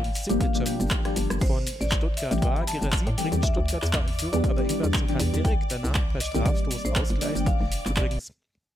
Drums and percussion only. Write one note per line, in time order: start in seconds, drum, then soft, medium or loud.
0.04 open hi-hat medium
0.15 open hi-hat loud
0.15 shaker medium
0.29 closed hi-hat medium
0.29 shaker soft
0.41 kick loud
0.41 closed hi-hat medium
0.41 shaker soft
0.55 closed hi-hat soft
0.66 open hi-hat loud
0.66 shaker medium
0.80 closed hi-hat soft
0.80 shaker soft
0.91 kick loud
0.91 cross-stick medium
0.91 clap loud
0.91 closed hi-hat medium
0.91 shaker soft
1.05 cross-stick medium
1.05 closed hi-hat medium
1.16 open hi-hat loud
1.16 shaker medium
1.30 cross-stick medium
1.30 closed hi-hat soft
1.30 shaker soft
1.41 kick loud
1.41 closed hi-hat medium
1.41 crash medium
1.41 shaker soft
1.67 open hi-hat loud
1.67 shaker medium
1.81 shaker soft
1.91 kick loud
1.91 clap loud
1.91 closed hi-hat medium
1.91 shaker soft
2.17 open hi-hat loud
2.17 shaker medium
2.31 closed hi-hat medium
2.31 shaker soft
2.42 kick loud
2.42 closed hi-hat medium
2.42 shaker soft
2.56 closed hi-hat soft
2.67 open hi-hat loud
2.67 shaker medium
2.82 shaker soft
2.92 kick loud
2.92 clap loud
2.92 closed hi-hat medium
2.92 shaker soft
3.07 closed hi-hat medium
3.18 open hi-hat loud
3.18 shaker medium
3.32 closed hi-hat soft
3.32 shaker soft
3.43 kick loud
3.43 closed hi-hat medium
3.43 shaker soft
3.68 open hi-hat loud
3.68 shaker medium
3.82 clap soft
3.82 shaker soft
3.93 kick loud
3.93 clap loud
3.93 closed hi-hat medium
3.93 shaker soft
4.08 open hi-hat medium
4.19 open hi-hat loud
4.19 shaker medium
4.33 closed hi-hat medium
4.33 shaker soft
4.44 kick loud
4.44 closed hi-hat medium
4.44 shaker soft
4.58 closed hi-hat soft
4.69 open hi-hat loud
4.69 shaker medium
4.84 shaker soft
4.94 kick loud
4.94 clap loud
4.94 closed hi-hat medium
4.94 shaker soft
5.09 closed hi-hat medium
5.20 open hi-hat loud
5.20 shaker medium
5.34 closed hi-hat soft
5.34 shaker soft
5.45 kick loud
5.45 closed hi-hat medium
5.45 shaker soft
5.70 open hi-hat loud
5.70 shaker medium
5.84 shaker soft
5.95 kick loud
5.95 clap loud
5.95 closed hi-hat medium
5.95 shaker soft
6.20 open hi-hat loud
6.20 shaker medium
6.35 closed hi-hat medium
6.35 shaker soft
6.46 kick loud
6.46 closed hi-hat medium
6.46 shaker soft
6.60 closed hi-hat soft
6.71 open hi-hat loud
6.71 shaker medium
6.85 shaker soft
6.96 kick loud
6.96 clap loud
6.96 closed hi-hat medium
6.96 shaker soft
7.10 closed hi-hat medium
7.21 open hi-hat loud
7.21 shaker medium
7.35 closed hi-hat soft
7.35 shaker soft
7.46 kick loud
7.46 closed hi-hat medium
7.46 shaker soft
7.72 open hi-hat loud
7.72 shaker medium
7.85 clap soft
7.85 shaker soft
7.96 kick loud
7.96 clap loud
7.96 closed hi-hat medium
7.96 shaker soft
8.11 open hi-hat medium